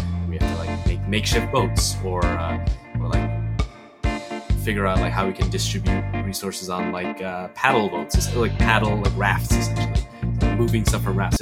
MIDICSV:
0, 0, Header, 1, 5, 480
1, 0, Start_track
1, 0, Key_signature, -2, "minor"
1, 0, Tempo, 909366
1, 456, Time_signature, 4, 2, 24, 8
1, 5998, End_track
2, 0, Start_track
2, 0, Title_t, "Clean electric guitar"
2, 0, Program_c, 0, 27
2, 218, Note_on_c, 0, 57, 69
2, 220, Note_on_c, 0, 62, 79
2, 225, Note_on_c, 0, 65, 77
2, 274, Note_off_c, 0, 57, 0
2, 275, Note_off_c, 0, 62, 0
2, 278, Note_off_c, 0, 65, 0
2, 355, Note_on_c, 0, 65, 55
2, 358, Note_on_c, 0, 62, 52
2, 361, Note_on_c, 0, 57, 45
2, 388, Note_off_c, 0, 65, 0
2, 389, Note_off_c, 0, 62, 0
2, 391, Note_off_c, 0, 57, 0
2, 697, Note_on_c, 0, 58, 85
2, 701, Note_on_c, 0, 62, 77
2, 703, Note_on_c, 0, 65, 92
2, 753, Note_off_c, 0, 58, 0
2, 755, Note_off_c, 0, 62, 0
2, 757, Note_off_c, 0, 65, 0
2, 832, Note_on_c, 0, 65, 59
2, 838, Note_on_c, 0, 62, 55
2, 840, Note_on_c, 0, 58, 51
2, 866, Note_off_c, 0, 65, 0
2, 870, Note_off_c, 0, 58, 0
2, 870, Note_off_c, 0, 62, 0
2, 1176, Note_on_c, 0, 58, 78
2, 1178, Note_on_c, 0, 62, 97
2, 1182, Note_on_c, 0, 65, 85
2, 1233, Note_off_c, 0, 58, 0
2, 1234, Note_off_c, 0, 62, 0
2, 1236, Note_off_c, 0, 65, 0
2, 1310, Note_on_c, 0, 65, 59
2, 1315, Note_on_c, 0, 62, 50
2, 1316, Note_on_c, 0, 58, 50
2, 1345, Note_off_c, 0, 65, 0
2, 1348, Note_off_c, 0, 58, 0
2, 1348, Note_off_c, 0, 62, 0
2, 1650, Note_on_c, 0, 57, 72
2, 1655, Note_on_c, 0, 62, 72
2, 1657, Note_on_c, 0, 65, 79
2, 1710, Note_off_c, 0, 57, 0
2, 1713, Note_off_c, 0, 62, 0
2, 1714, Note_off_c, 0, 65, 0
2, 2132, Note_on_c, 0, 57, 73
2, 2139, Note_on_c, 0, 62, 87
2, 2141, Note_on_c, 0, 65, 86
2, 2191, Note_off_c, 0, 57, 0
2, 2195, Note_off_c, 0, 62, 0
2, 2196, Note_off_c, 0, 65, 0
2, 2273, Note_on_c, 0, 65, 59
2, 2275, Note_on_c, 0, 62, 51
2, 2277, Note_on_c, 0, 57, 43
2, 2307, Note_off_c, 0, 65, 0
2, 2308, Note_off_c, 0, 62, 0
2, 2309, Note_off_c, 0, 57, 0
2, 2619, Note_on_c, 0, 58, 81
2, 2622, Note_on_c, 0, 62, 85
2, 2625, Note_on_c, 0, 65, 84
2, 2675, Note_off_c, 0, 58, 0
2, 2677, Note_off_c, 0, 62, 0
2, 2678, Note_off_c, 0, 65, 0
2, 2753, Note_on_c, 0, 65, 60
2, 2756, Note_on_c, 0, 62, 52
2, 2758, Note_on_c, 0, 58, 47
2, 2787, Note_off_c, 0, 65, 0
2, 2789, Note_off_c, 0, 62, 0
2, 2790, Note_off_c, 0, 58, 0
2, 3099, Note_on_c, 0, 58, 74
2, 3105, Note_on_c, 0, 62, 83
2, 3107, Note_on_c, 0, 65, 83
2, 3155, Note_off_c, 0, 58, 0
2, 3158, Note_off_c, 0, 62, 0
2, 3159, Note_off_c, 0, 65, 0
2, 3239, Note_on_c, 0, 62, 59
2, 3239, Note_on_c, 0, 65, 67
2, 3245, Note_on_c, 0, 58, 46
2, 3270, Note_off_c, 0, 62, 0
2, 3270, Note_off_c, 0, 65, 0
2, 3273, Note_off_c, 0, 58, 0
2, 3583, Note_on_c, 0, 57, 75
2, 3585, Note_on_c, 0, 62, 76
2, 3588, Note_on_c, 0, 65, 79
2, 3637, Note_off_c, 0, 57, 0
2, 3638, Note_off_c, 0, 62, 0
2, 3640, Note_off_c, 0, 65, 0
2, 3718, Note_on_c, 0, 65, 71
2, 3720, Note_on_c, 0, 62, 63
2, 3723, Note_on_c, 0, 57, 55
2, 3750, Note_off_c, 0, 65, 0
2, 3751, Note_off_c, 0, 62, 0
2, 3752, Note_off_c, 0, 57, 0
2, 4059, Note_on_c, 0, 57, 81
2, 4061, Note_on_c, 0, 62, 88
2, 4063, Note_on_c, 0, 65, 94
2, 4115, Note_off_c, 0, 57, 0
2, 4116, Note_off_c, 0, 62, 0
2, 4117, Note_off_c, 0, 65, 0
2, 4193, Note_on_c, 0, 65, 55
2, 4197, Note_on_c, 0, 62, 49
2, 4202, Note_on_c, 0, 57, 41
2, 4227, Note_off_c, 0, 65, 0
2, 4229, Note_off_c, 0, 62, 0
2, 4232, Note_off_c, 0, 57, 0
2, 4541, Note_on_c, 0, 58, 92
2, 4543, Note_on_c, 0, 62, 91
2, 4547, Note_on_c, 0, 65, 97
2, 4596, Note_off_c, 0, 58, 0
2, 4597, Note_off_c, 0, 62, 0
2, 4599, Note_off_c, 0, 65, 0
2, 4677, Note_on_c, 0, 65, 69
2, 4682, Note_on_c, 0, 62, 52
2, 4684, Note_on_c, 0, 58, 50
2, 4709, Note_off_c, 0, 65, 0
2, 4712, Note_off_c, 0, 62, 0
2, 4713, Note_off_c, 0, 58, 0
2, 5021, Note_on_c, 0, 58, 91
2, 5023, Note_on_c, 0, 62, 83
2, 5028, Note_on_c, 0, 65, 90
2, 5076, Note_off_c, 0, 58, 0
2, 5077, Note_off_c, 0, 62, 0
2, 5080, Note_off_c, 0, 65, 0
2, 5155, Note_on_c, 0, 65, 66
2, 5160, Note_on_c, 0, 62, 57
2, 5162, Note_on_c, 0, 58, 53
2, 5189, Note_off_c, 0, 65, 0
2, 5191, Note_off_c, 0, 62, 0
2, 5192, Note_off_c, 0, 58, 0
2, 5501, Note_on_c, 0, 57, 74
2, 5504, Note_on_c, 0, 62, 82
2, 5507, Note_on_c, 0, 65, 78
2, 5556, Note_off_c, 0, 57, 0
2, 5558, Note_off_c, 0, 62, 0
2, 5559, Note_off_c, 0, 65, 0
2, 5977, Note_on_c, 0, 57, 94
2, 5998, Note_off_c, 0, 57, 0
2, 5998, End_track
3, 0, Start_track
3, 0, Title_t, "Tonewheel organ"
3, 0, Program_c, 1, 16
3, 4435, Note_on_c, 1, 50, 57
3, 4436, Note_on_c, 1, 43, 55
3, 4472, Note_off_c, 1, 43, 0
3, 4472, Note_off_c, 1, 50, 0
3, 4540, Note_on_c, 1, 55, 74
3, 4541, Note_on_c, 1, 58, 76
3, 4542, Note_on_c, 1, 65, 89
3, 4587, Note_off_c, 1, 55, 0
3, 4588, Note_off_c, 1, 58, 0
3, 4588, Note_off_c, 1, 65, 0
3, 4674, Note_on_c, 1, 43, 64
3, 4674, Note_on_c, 1, 50, 59
3, 4711, Note_off_c, 1, 43, 0
3, 4711, Note_off_c, 1, 50, 0
3, 4914, Note_on_c, 1, 50, 61
3, 4915, Note_on_c, 1, 43, 58
3, 4951, Note_off_c, 1, 43, 0
3, 4951, Note_off_c, 1, 50, 0
3, 5018, Note_on_c, 1, 55, 71
3, 5020, Note_on_c, 1, 58, 70
3, 5021, Note_on_c, 1, 65, 72
3, 5066, Note_off_c, 1, 55, 0
3, 5067, Note_off_c, 1, 58, 0
3, 5068, Note_off_c, 1, 65, 0
3, 5154, Note_on_c, 1, 50, 59
3, 5156, Note_on_c, 1, 43, 57
3, 5191, Note_off_c, 1, 50, 0
3, 5192, Note_off_c, 1, 43, 0
3, 5396, Note_on_c, 1, 53, 56
3, 5397, Note_on_c, 1, 46, 58
3, 5432, Note_off_c, 1, 53, 0
3, 5433, Note_off_c, 1, 46, 0
3, 5497, Note_on_c, 1, 57, 83
3, 5499, Note_on_c, 1, 58, 69
3, 5500, Note_on_c, 1, 62, 88
3, 5546, Note_off_c, 1, 57, 0
3, 5547, Note_off_c, 1, 58, 0
3, 5547, Note_off_c, 1, 62, 0
3, 5633, Note_on_c, 1, 46, 59
3, 5633, Note_on_c, 1, 53, 54
3, 5670, Note_off_c, 1, 46, 0
3, 5670, Note_off_c, 1, 53, 0
3, 5874, Note_on_c, 1, 53, 56
3, 5876, Note_on_c, 1, 46, 58
3, 5911, Note_off_c, 1, 53, 0
3, 5912, Note_off_c, 1, 46, 0
3, 5978, Note_on_c, 1, 57, 71
3, 5980, Note_on_c, 1, 58, 72
3, 5981, Note_on_c, 1, 62, 88
3, 5998, Note_off_c, 1, 57, 0
3, 5998, Note_off_c, 1, 58, 0
3, 5998, Note_off_c, 1, 62, 0
3, 5998, End_track
4, 0, Start_track
4, 0, Title_t, "Fingered electric bass"
4, 0, Program_c, 2, 33
4, 0, Note_on_c, 2, 41, 81
4, 186, Note_off_c, 2, 41, 0
4, 217, Note_on_c, 2, 29, 91
4, 425, Note_off_c, 2, 29, 0
4, 457, Note_on_c, 2, 31, 100
4, 782, Note_off_c, 2, 31, 0
4, 835, Note_on_c, 2, 33, 77
4, 925, Note_off_c, 2, 33, 0
4, 937, Note_on_c, 2, 31, 82
4, 1146, Note_off_c, 2, 31, 0
4, 1178, Note_on_c, 2, 29, 89
4, 1386, Note_off_c, 2, 29, 0
4, 1555, Note_on_c, 2, 34, 90
4, 1645, Note_off_c, 2, 34, 0
4, 1659, Note_on_c, 2, 33, 87
4, 1866, Note_off_c, 2, 33, 0
4, 2377, Note_on_c, 2, 31, 99
4, 2586, Note_off_c, 2, 31, 0
4, 2619, Note_on_c, 2, 34, 80
4, 2735, Note_off_c, 2, 34, 0
4, 2858, Note_on_c, 2, 33, 77
4, 3066, Note_off_c, 2, 33, 0
4, 3100, Note_on_c, 2, 31, 82
4, 3307, Note_off_c, 2, 31, 0
4, 4300, Note_on_c, 2, 31, 112
4, 4508, Note_off_c, 2, 31, 0
4, 4540, Note_on_c, 2, 34, 86
4, 4748, Note_off_c, 2, 34, 0
4, 4780, Note_on_c, 2, 34, 92
4, 4988, Note_off_c, 2, 34, 0
4, 5020, Note_on_c, 2, 33, 85
4, 5228, Note_off_c, 2, 33, 0
4, 5397, Note_on_c, 2, 34, 101
4, 5486, Note_off_c, 2, 34, 0
4, 5503, Note_on_c, 2, 33, 98
4, 5710, Note_off_c, 2, 33, 0
4, 5739, Note_on_c, 2, 34, 88
4, 5998, Note_off_c, 2, 34, 0
4, 5998, End_track
5, 0, Start_track
5, 0, Title_t, "Drums"
5, 214, Note_on_c, 9, 46, 74
5, 215, Note_on_c, 9, 36, 93
5, 267, Note_off_c, 9, 46, 0
5, 268, Note_off_c, 9, 36, 0
5, 455, Note_on_c, 9, 36, 109
5, 455, Note_on_c, 9, 44, 61
5, 508, Note_off_c, 9, 36, 0
5, 508, Note_off_c, 9, 44, 0
5, 696, Note_on_c, 9, 36, 85
5, 703, Note_on_c, 9, 42, 73
5, 749, Note_off_c, 9, 36, 0
5, 756, Note_off_c, 9, 42, 0
5, 936, Note_on_c, 9, 36, 108
5, 942, Note_on_c, 9, 37, 88
5, 989, Note_off_c, 9, 36, 0
5, 994, Note_off_c, 9, 37, 0
5, 1172, Note_on_c, 9, 42, 76
5, 1176, Note_on_c, 9, 36, 96
5, 1224, Note_off_c, 9, 42, 0
5, 1229, Note_off_c, 9, 36, 0
5, 1410, Note_on_c, 9, 36, 100
5, 1463, Note_off_c, 9, 36, 0
5, 1651, Note_on_c, 9, 42, 65
5, 1657, Note_on_c, 9, 36, 79
5, 1704, Note_off_c, 9, 42, 0
5, 1710, Note_off_c, 9, 36, 0
5, 1896, Note_on_c, 9, 36, 103
5, 1898, Note_on_c, 9, 37, 98
5, 1948, Note_off_c, 9, 36, 0
5, 1951, Note_off_c, 9, 37, 0
5, 2129, Note_on_c, 9, 46, 74
5, 2134, Note_on_c, 9, 36, 90
5, 2182, Note_off_c, 9, 46, 0
5, 2186, Note_off_c, 9, 36, 0
5, 2374, Note_on_c, 9, 44, 62
5, 2375, Note_on_c, 9, 36, 95
5, 2426, Note_off_c, 9, 44, 0
5, 2428, Note_off_c, 9, 36, 0
5, 2616, Note_on_c, 9, 36, 83
5, 2623, Note_on_c, 9, 42, 70
5, 2669, Note_off_c, 9, 36, 0
5, 2675, Note_off_c, 9, 42, 0
5, 2857, Note_on_c, 9, 36, 98
5, 2860, Note_on_c, 9, 37, 89
5, 2910, Note_off_c, 9, 36, 0
5, 2913, Note_off_c, 9, 37, 0
5, 3094, Note_on_c, 9, 42, 75
5, 3098, Note_on_c, 9, 36, 94
5, 3147, Note_off_c, 9, 42, 0
5, 3150, Note_off_c, 9, 36, 0
5, 4297, Note_on_c, 9, 49, 90
5, 4298, Note_on_c, 9, 36, 122
5, 4350, Note_off_c, 9, 49, 0
5, 4351, Note_off_c, 9, 36, 0
5, 4538, Note_on_c, 9, 36, 98
5, 4544, Note_on_c, 9, 42, 74
5, 4591, Note_off_c, 9, 36, 0
5, 4597, Note_off_c, 9, 42, 0
5, 4669, Note_on_c, 9, 42, 45
5, 4722, Note_off_c, 9, 42, 0
5, 4776, Note_on_c, 9, 42, 79
5, 4779, Note_on_c, 9, 36, 101
5, 4782, Note_on_c, 9, 37, 107
5, 4828, Note_off_c, 9, 42, 0
5, 4832, Note_off_c, 9, 36, 0
5, 4835, Note_off_c, 9, 37, 0
5, 5014, Note_on_c, 9, 42, 80
5, 5018, Note_on_c, 9, 36, 103
5, 5067, Note_off_c, 9, 42, 0
5, 5071, Note_off_c, 9, 36, 0
5, 5152, Note_on_c, 9, 42, 60
5, 5205, Note_off_c, 9, 42, 0
5, 5253, Note_on_c, 9, 36, 106
5, 5258, Note_on_c, 9, 42, 85
5, 5306, Note_off_c, 9, 36, 0
5, 5311, Note_off_c, 9, 42, 0
5, 5494, Note_on_c, 9, 42, 71
5, 5501, Note_on_c, 9, 36, 81
5, 5546, Note_off_c, 9, 42, 0
5, 5554, Note_off_c, 9, 36, 0
5, 5637, Note_on_c, 9, 42, 52
5, 5690, Note_off_c, 9, 42, 0
5, 5739, Note_on_c, 9, 36, 119
5, 5741, Note_on_c, 9, 37, 107
5, 5742, Note_on_c, 9, 42, 106
5, 5792, Note_off_c, 9, 36, 0
5, 5794, Note_off_c, 9, 37, 0
5, 5794, Note_off_c, 9, 42, 0
5, 5973, Note_on_c, 9, 46, 83
5, 5977, Note_on_c, 9, 36, 92
5, 5998, Note_off_c, 9, 36, 0
5, 5998, Note_off_c, 9, 46, 0
5, 5998, End_track
0, 0, End_of_file